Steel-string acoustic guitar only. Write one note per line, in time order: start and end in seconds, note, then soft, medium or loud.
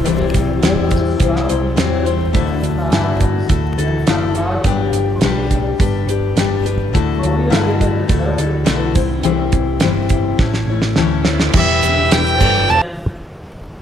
0.05 0.61 C3 medium
0.05 0.63 E3 medium
0.05 0.62 G3 medium
0.05 0.62 C4 medium
0.05 0.63 E4 medium
0.05 0.62 C5 medium
0.62 1.20 C3 medium
0.62 1.76 E3 medium
0.62 1.19 G3 medium
0.62 1.19 C4 medium
0.62 1.21 E4 medium
0.62 1.20 C5 loud
1.20 1.49 G3 medium
1.20 1.49 C4 medium
1.20 1.49 E4 medium
1.20 1.47 C5 medium
1.48 1.76 G3 soft
1.48 1.75 C4 medium
1.48 1.77 E4 soft
1.48 1.76 C5 medium
1.76 2.05 C3 medium
1.76 2.05 E3 medium
1.76 2.06 G3 medium
1.76 2.05 C4 medium
1.76 2.04 E4 medium
1.76 2.04 C5 medium
2.05 2.33 G3 soft
2.05 2.34 C4 soft
2.05 2.33 E4 medium
2.05 2.34 C5 medium
2.33 2.91 D3 medium
2.33 2.91 A3 medium
2.33 2.92 E4 medium
2.33 2.92 F#4 medium
2.33 2.92 A4 medium
2.92 3.50 D3 medium
2.92 3.47 A3 medium
2.92 3.48 E4 medium
2.92 3.48 F#4 loud
2.92 3.49 A4 medium
3.48 3.77 A3 medium
3.48 3.78 E4 medium
3.48 3.78 F#4 medium
3.48 3.77 A4 medium
3.78 4.07 E4 soft
3.78 4.07 F#4 medium
3.78 4.07 A4 medium
4.07 4.35 D3 medium
4.07 4.36 A3 medium
4.07 4.36 E4 medium
4.07 4.36 F#4 medium
4.07 4.34 A4 medium
4.35 4.65 E4 soft
4.35 4.65 F#4 soft
4.35 4.64 A4 medium
4.64 5.21 G3 medium
4.64 5.22 D4 medium
4.64 5.22 G4 medium
4.64 5.22 B4 medium
5.22 5.77 G3 medium
5.22 5.79 D4 medium
5.22 5.79 G4 loud
5.22 5.80 B4 loud
5.79 6.08 G3 medium
5.79 6.08 D4 medium
5.79 6.08 G4 medium
5.79 6.07 B4 medium
6.08 6.37 D4 soft
6.08 6.37 G4 medium
6.08 6.37 B4 medium
6.38 6.66 G3 medium
6.38 6.66 D4 medium
6.38 6.65 G4 medium
6.38 6.64 B4 medium
6.65 6.94 D4 soft
6.65 6.94 G4 soft
6.65 6.94 B4 medium
6.93 7.49 D3 medium
6.93 7.49 A3 medium
6.93 7.50 E4 medium
6.93 7.50 F#4 medium
6.93 7.51 A4 medium
7.50 8.08 D3 medium
7.50 8.07 A3 medium
7.50 8.08 E4 medium
7.50 8.08 F#4 loud
7.50 8.09 A4 medium
8.08 8.37 A3 medium
8.08 8.38 E4 medium
8.08 8.38 F#4 medium
8.08 8.37 A4 medium
8.38 8.64 E4 medium
8.38 8.65 F#4 medium
8.38 8.65 A4 medium
8.65 8.95 D3 medium
8.65 8.95 A3 medium
8.65 8.94 E4 medium
8.65 8.95 F#4 medium
8.65 8.94 A4 medium
8.95 9.23 G3 soft
8.95 9.23 C4 soft
8.95 9.24 E4 medium
8.95 9.24 C5 soft
9.23 9.81 C3 medium
9.23 9.80 E3 medium
9.23 9.81 G3 medium
9.23 9.82 C4 medium
9.23 9.82 E4 medium
9.23 9.82 C5 medium
9.81 10.40 C3 medium
9.81 10.40 E3 medium
9.81 10.39 G3 medium
9.81 10.40 C4 medium
9.81 10.40 E4 medium
9.81 10.41 C5 medium
10.39 10.68 A3 medium
10.39 10.69 C#4 medium
10.39 10.70 E4 medium
10.39 10.68 C#5 medium
10.69 10.96 A3 soft
10.69 10.97 C#4 soft
10.69 10.97 E4 medium
10.69 10.98 C#5 medium
10.97 11.26 A2 medium
10.97 11.27 E3 medium
10.97 11.26 A3 medium
10.97 11.25 C#4 medium
10.97 11.24 E4 medium
10.97 11.24 C#5 medium
11.25 11.53 A3 soft
11.25 11.54 C#4 soft
11.25 11.53 E4 medium
11.25 11.55 C#5 medium
11.53 12.12 E3 medium
11.53 12.11 G3 medium
11.53 12.12 E4 medium
11.53 12.12 G4 medium
11.53 12.13 B4 medium
12.12 12.41 G3 medium
12.12 12.42 E4 medium
12.12 12.41 G4 medium
12.12 12.39 B4 medium
12.40 12.82 G3 medium
12.40 12.82 D4 medium
12.40 12.82 A4 medium
12.40 12.82 B4 medium